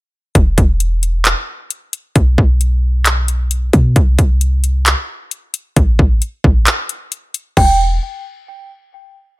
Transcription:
0.35 808-style bass E1, kick, closed hi-hat
0.58 808-style bass E1, kick, closed hi-hat
0.80 closed hi-hat
1.03 closed hi-hat
1.25 clap, closed hi-hat
1.70 closed hi-hat
1.93 closed hi-hat
2.16 808-style bass B1, kick, closed hi-hat
2.38 808-style bass B1, kick
2.61 closed hi-hat
3.06 clap, closed hi-hat
3.28 closed hi-hat
3.51 closed hi-hat
3.73 808-style bass B2, kick, closed hi-hat
3.96 808-style bass C2, kick, closed hi-hat
4.19 808-style bass C2, kick, closed hi-hat
4.41 closed hi-hat
4.64 closed hi-hat
4.86 clap, closed hi-hat
5.31 closed hi-hat
5.54 closed hi-hat
5.76 808-style bass A1, kick, closed hi-hat
5.99 808-style bass A1, kick
6.22 closed hi-hat
6.44 808-style bass A1, kick
6.67 clap, closed hi-hat
6.89 closed hi-hat
7.12 closed hi-hat
7.34 closed hi-hat
7.57 808-style bass E1, celesta G5, kick, crash

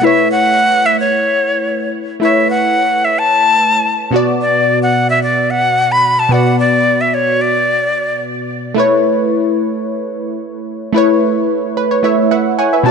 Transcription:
0.01 synth keys A3 E4 B4, flute E5
0.07 synth keys C#5
0.31 flute F#5
0.86 flute E5
1.00 flute C#5
2.20 synth keys A3 E4 B4, flute E5
2.25 synth keys C#5
2.50 flute F#5
3.05 flute E5
3.19 flute A5
4.11 synth keys B2 B3 F#4
4.16 synth keys D5
4.41 flute D5
4.83 flute F#5
5.10 flute E5
5.23 flute D5
5.50 flute F#5
5.92 flute B5
6.19 flute A5
6.29 synth keys B2 B3 F#4, flute F#5
6.34 synth keys D5
6.59 flute D5
7.01 flute E5
7.14 flute C#5
7.41 flute D5
8.74 synth keys A3 E4 B4
8.79 synth keys C#5
10.93 synth keys A3 E4 B4
10.98 synth keys C#5
11.77 synth keys B4
11.91 synth keys C#5
12.03 synth keys A3 E4 B4 C#5 E5
12.31 synth keys B4 E5 F#5
12.59 synth keys C#5 F#5 G#5
12.73 synth keys B4 E5
12.83 synth keys B2 B3 F#4 A5

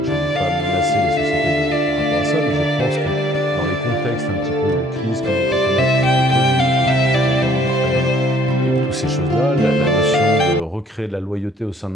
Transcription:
Already playing: steel-string acoustic guitar C3 G3 C4 E4 C5
0.07 steel-string acoustic guitar D3, violin D5
0.34 steel-string acoustic guitar D3 A4, violin F5
0.62 steel-string acoustic guitar F4, violin F5
0.89 steel-string acoustic guitar A3
1.16 steel-string acoustic guitar D4, violin E5
1.43 steel-string acoustic guitar D3
1.70 steel-string acoustic guitar F4, violin D5
1.98 steel-string acoustic guitar A3
2.25 steel-string acoustic guitar A4
2.52 steel-string acoustic guitar D3 A#4, violin D5
2.80 steel-string acoustic guitar G4, violin C5
2.97 violin A#4
3.07 steel-string acoustic guitar G3, violin D5
3.34 steel-string acoustic guitar D4, violin D5
3.61 steel-string acoustic guitar D3
3.89 steel-string acoustic guitar F4
4.15 steel-string acoustic guitar A3
4.42 steel-string acoustic guitar A4
4.69 steel-string acoustic guitar C3
4.96 steel-string acoustic guitar E4
5.23 steel-string acoustic guitar G3, violin C5
5.51 steel-string acoustic guitar C5, violin D5
5.78 steel-string acoustic guitar C3, violin E5
6.06 violin G5
6.32 steel-string acoustic guitar G3, violin G5
6.59 steel-string acoustic guitar C4, violin F5
6.86 steel-string acoustic guitar C3, violin E5
7.13 steel-string acoustic guitar E4, violin D5
7.40 steel-string acoustic guitar G3, violin C5
7.67 steel-string acoustic guitar C5
7.94 steel-string acoustic guitar C3
8.48 steel-string acoustic guitar G3
8.76 steel-string acoustic guitar D3
9.03 steel-string acoustic guitar D3
9.30 steel-string acoustic guitar F4
9.58 steel-string acoustic guitar A3, violin C5
9.84 steel-string acoustic guitar A4, violin D5
10.12 steel-string acoustic guitar D3, violin F5
10.40 violin G5

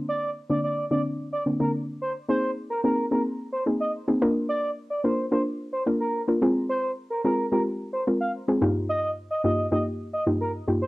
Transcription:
Already playing: synth pluck D3 A#3 C4 D4
0.09 analog synth lead D5
0.50 synth pluck D3 A#3 C4 D4, analog synth lead D5
0.64 analog synth lead D5
0.91 synth pluck D3 A#3 C4 D4, analog synth lead D5
1.33 analog synth lead D5
1.46 synth pluck D3 A#3 C4 D4
1.60 synth pluck D3 A#3 C4 D4, analog synth lead A#4
2.01 analog synth lead C5
2.28 synth pluck A#3 C4 D#4 G#4, analog synth lead C5
2.70 analog synth lead A#4
2.84 synth pluck A#3 C4 D#4 G#4, analog synth lead A#4
3.11 synth pluck A#3 C4 D#4 G#4, analog synth lead A#4
3.53 analog synth lead C5
3.66 synth pluck A#3 C4 D#4 G#4
3.80 analog synth lead D#5
4.08 synth pluck A#3 C4 D#4 G#4
4.22 synth pluck A#3 D4 F4 A#4
4.49 analog synth lead D5
4.90 analog synth lead D5
5.04 synth pluck A#3 D4 F4 A#4, analog synth lead C5
5.32 synth pluck A#3 D4 F4 A#4, analog synth lead C5
5.73 analog synth lead C5
5.87 synth pluck A#3 D4 F4 A#4
6.00 analog synth lead A#4
6.28 synth pluck A#3 D4 F4 A#4
6.42 synth pluck G#3 C4 F4 G#4
6.69 analog synth lead C5
7.10 analog synth lead A#4
7.24 synth pluck G#3 C4 F4 G#4, analog synth lead A#4
7.51 synth pluck G#3 C4 F4 G4, analog synth lead A#4
7.93 analog synth lead C5
8.07 synth pluck G#3 C4 F4 A#4
8.21 analog synth lead F5
8.48 synth pluck G#3 C4 F4 G#4
8.61 synth pluck G2 A#3 D#4 F4 G4
8.89 analog synth lead D#5
9.31 analog synth lead D#5
9.44 synth pluck G2 A#3 D#4 F4 G4, analog synth lead D#5
9.72 synth pluck G2 A#3 D#4 F4 G4, analog synth lead D#5
10.13 analog synth lead D#5
10.26 synth pluck G2 A#3 D#4 F4 G4
10.41 analog synth lead A#4
10.67 synth pluck G2 A#3 D#4 F4 G4
10.82 analog synth lead C5

